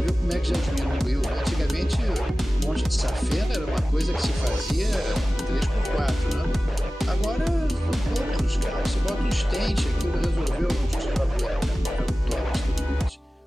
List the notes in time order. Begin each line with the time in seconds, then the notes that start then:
Already playing: D#4 G#4 C#5
0.00 B1
0.08 kick, ride
0.31 B1, open hi-hat
0.54 D#2, kick, snare, ride
0.68 C#4, kick
0.78 C#2, open hi-hat
0.91 cross-stick
1.01 B1, kick, ride
1.24 B1, open hi-hat
1.47 kick, snare, ride
1.60 C#2
1.70 cross-stick, open hi-hat
1.93 B1, kick, ride
2.07 B4
2.16 F#4, open hi-hat
2.29 D#2 F#4, kick
2.39 F#1, kick, snare, ride
2.62 open hi-hat
2.75 B1, cross-stick
2.85 kick, ride
2.98 B1
3.08 open hi-hat
3.21 B1
3.31 F#4, kick, snare, ride
3.44 F#4
3.54 D#4, open hi-hat
3.68 B1
3.78 kick, ride, reverse cymbal
3.91 F#1
4.01 open hi-hat
4.14 D#2
4.24 B1 G#4, kick, snare, ride
4.37 kick
4.47 B4, open hi-hat
4.60 B4, cross-stick
4.70 E1 B3 D4 E4 G4 B4, kick, ride, crash
4.79 G4
4.93 E1, open hi-hat
5.16 kick, snare, ride
5.29 F1
5.39 cross-stick, open hi-hat
5.62 E1, kick, ride
5.85 G4, open hi-hat
5.98 G1 G4, kick
6.08 D2, kick, snare, ride
6.31 open hi-hat
6.44 E1, cross-stick
6.54 B3 E4 G4 B4, kick, ride
6.68 E1
6.77 open hi-hat
7.01 G4, kick, snare, ride
7.14 G4
7.24 E4, open hi-hat
7.37 E1
7.47 kick, ride
7.70 E2, open hi-hat
7.93 G1, kick, snare, ride
8.06 D4, kick
8.16 F1 B3 E4 G4 D5, open hi-hat
8.29 cross-stick
8.39 E1 B3 E4 G4 B4, kick, ride
8.62 E1, open hi-hat
8.85 kick, snare, ride
8.98 F1
9.08 cross-stick, open hi-hat
9.31 E1, kick, ride
9.54 G4, open hi-hat
9.68 G1 G4, kick
9.78 D2, kick, snare, ride
10.01 open hi-hat
10.14 E1, cross-stick
10.24 B3 E4 G4 B4, kick, ride
10.37 E1
10.47 open hi-hat
10.60 E1
10.70 G4, kick, snare, ride
10.83 E2 G4
10.93 E1 E4, open hi-hat
11.16 kick, ride
11.39 E1, open hi-hat
11.62 E1 A4, kick, snare, ride
11.75 kick
11.85 E1 B3 E4 G4 B4 D5, open hi-hat
11.98 E1 B4, cross-stick
12.08 B1 C#4 D#4 F#4 B4, kick, ride
12.31 B1 G#4, open hi-hat
12.54 kick, snare, ride
12.68 C#2
12.78 open hi-hat
13.01 B1, kick, ride